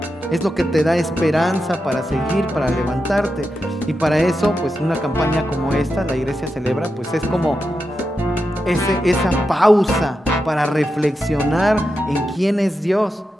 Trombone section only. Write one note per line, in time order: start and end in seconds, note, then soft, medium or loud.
0.00 0.42 A#2 medium
0.00 0.41 D3 medium
0.99 1.16 C3 medium
0.99 1.16 E3 medium
1.18 1.27 A#2 medium
1.18 1.26 E3 medium
1.36 1.72 D3 medium
1.36 1.71 F3 medium
1.74 2.11 E3 medium
1.74 2.11 G3 loud
2.12 2.48 F3 medium
2.12 2.49 A3 loud
2.49 2.68 D3 medium
2.49 2.68 F3 medium
2.69 2.86 D3 medium
2.69 2.86 F3 medium
2.87 3.44 A#2 medium
2.87 3.44 D3 medium
4.01 4.18 C3 medium
4.01 4.18 E3 medium
4.20 4.38 C3 medium
4.20 4.38 E3 medium
4.39 4.74 C3 medium
4.39 4.74 F3 medium
4.77 5.14 E3 medium
4.77 5.14 G3 medium
5.14 5.50 F3 medium
5.14 5.50 A3 medium
5.52 5.72 D3 medium
5.52 5.70 F3 medium
5.71 5.80 C3 medium
5.71 5.80 F3 medium
5.91 6.44 A2 medium
5.91 6.43 C#3 medium
7.05 7.22 C#3 medium
7.05 7.22 E3 medium
7.25 7.42 C#3 medium
7.25 7.42 E3 medium
7.49 7.84 C3 medium
7.49 7.84 E3 medium
7.86 8.16 A#2 medium
7.86 8.16 D3 medium
8.18 8.60 D3 medium
8.18 8.59 F3 medium
8.63 8.75 D3 medium
8.63 8.74 F3 medium
8.76 8.99 D3 medium
8.76 8.99 G3 loud
9.01 9.13 D3 medium
9.01 9.13 F3 medium
9.14 9.23 A#2 medium
9.14 9.23 C3 medium
9.14 9.23 F3 medium
9.33 9.42 A#2 medium
9.33 9.42 C3 loud
9.33 9.42 F3 medium
9.89 9.98 A#2 medium
9.89 9.98 C3 medium
9.89 9.98 E3 loud
10.27 10.36 A#2 loud
10.27 10.36 C3 medium
10.27 10.36 E3 loud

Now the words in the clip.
Es lo que te da esperanza para seguir, para levantarte. Y para eso, pues una campaña como esta, la iglesia celebra, pues es como ese, esa pausa para reflexionar en quién es Dios,